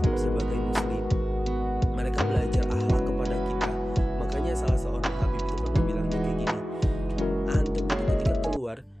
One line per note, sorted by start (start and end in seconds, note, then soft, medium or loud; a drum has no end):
0.00 1.07 G#1 loud
0.00 2.86 B2 medium
0.00 2.86 G#3 medium
0.00 2.13 G#3 medium
0.00 2.89 G#3 medium
0.00 0.39 B3 medium
0.00 2.86 B3 medium
0.00 2.14 B3 medium
0.00 0.40 F#4 medium
0.00 8.44 F#4 medium
0.00 0.40 A#4 medium
0.00 kick loud
0.00 closed hi-hat medium
0.04 2.15 D#4 medium
0.04 2.15 F#4 medium
0.04 0.12 A#4 medium
0.13 2.19 B4 medium
0.40 1.47 B3 medium
0.40 1.11 F#4 medium
0.40 2.18 A#4 medium
0.40 closed hi-hat medium
0.75 clap loud
0.75 closed hi-hat medium
1.10 1.80 G#1 loud
1.10 2.19 F#4 medium
1.10 kick medium
1.10 closed hi-hat medium
1.46 2.18 B3 medium
1.46 closed hi-hat medium
1.82 2.20 G#1 loud
1.82 kick medium
1.82 closed hi-hat medium
2.18 2.35 G#2 loud
2.18 2.87 G#3 medium
2.18 3.25 B3 medium
2.18 2.90 B3 medium
2.18 2.90 D#4 medium
2.18 3.26 F#4 medium
2.18 2.90 F#4 medium
2.18 2.97 A#4 medium
2.18 2.91 A#4 medium
2.18 clap loud
2.18 closed hi-hat medium
2.36 2.74 G#1 loud
2.36 kick medium
2.53 kick loud
2.53 closed hi-hat medium
2.53 open hi-hat medium
2.63 closed hi-hat medium
2.71 2.89 G#2 loud
2.71 closed hi-hat soft
2.80 closed hi-hat soft
2.88 3.93 F#1 loud
2.88 8.44 E3 medium
2.88 5.79 F#3 medium
2.88 5.70 G#3 medium
2.88 5.72 B3 medium
2.88 5.71 C#4 medium
2.88 5.72 C#4 medium
2.88 5.72 E4 medium
2.88 5.72 F#4 medium
2.88 kick loud
2.88 closed hi-hat medium
2.93 5.73 B4 medium
3.25 4.32 C#4 medium
3.25 3.97 E4 medium
3.25 5.05 B4 medium
3.25 closed hi-hat medium
3.61 clap loud
3.61 closed hi-hat medium
3.96 4.35 F#1 loud
3.96 5.04 E4 medium
3.96 kick medium
3.96 closed hi-hat medium
4.32 4.67 A#1 loud
4.32 5.03 C#4 medium
4.32 closed hi-hat medium
4.68 5.20 F#1 loud
4.68 kick medium
4.68 closed hi-hat medium
5.04 5.83 C#4 medium
5.04 6.12 E4 medium
5.04 5.83 B4 medium
5.04 clap loud
5.04 closed hi-hat medium
5.22 5.59 F#1 loud
5.22 kick medium
5.39 closed hi-hat medium
5.39 open hi-hat medium
5.49 closed hi-hat medium
5.58 5.75 A#1 loud
5.58 closed hi-hat soft
5.66 closed hi-hat soft
5.74 6.44 E1 loud
5.74 7.18 E3 medium
5.74 5.81 G3 medium
5.74 8.44 G#3 medium
5.74 7.15 D#4 medium
5.74 7.16 E4 medium
5.74 7.16 F#4 medium
5.74 7.17 D#5 medium
5.74 kick loud
5.74 closed hi-hat medium
5.79 7.16 G#3 medium
5.79 7.17 B4 medium
6.11 7.89 G#3 medium
6.11 6.82 D#4 medium
6.11 7.91 F#4 medium
6.11 closed hi-hat medium
6.47 clap loud
6.47 closed hi-hat medium
6.82 7.51 F#1 loud
6.82 7.25 D#4 medium
6.82 kick medium
6.82 closed hi-hat medium
7.17 8.57 F#3 medium
7.17 8.57 G#3 medium
7.17 8.44 A#3 medium
7.17 8.57 C#4 medium
7.17 8.57 E4 medium
7.17 8.57 F#4 medium
7.17 closed hi-hat medium
7.21 8.57 A#4 medium
7.54 8.06 F#1 loud
7.54 kick medium
7.54 closed hi-hat soft
7.66 closed hi-hat soft
7.78 closed hi-hat medium
7.90 8.57 A#3 medium
7.90 8.57 E4 medium
7.90 8.57 G#4 medium
7.90 8.07 C#5 medium
7.90 clap loud
7.90 closed hi-hat medium
8.08 8.57 F#1 loud
8.08 8.25 D#5 medium
8.08 kick medium
8.25 8.43 E5 medium
8.25 kick loud
8.25 closed hi-hat soft
8.25 open hi-hat medium
8.35 closed hi-hat medium
8.44 8.57 G#5 medium
8.44 closed hi-hat medium
8.53 closed hi-hat medium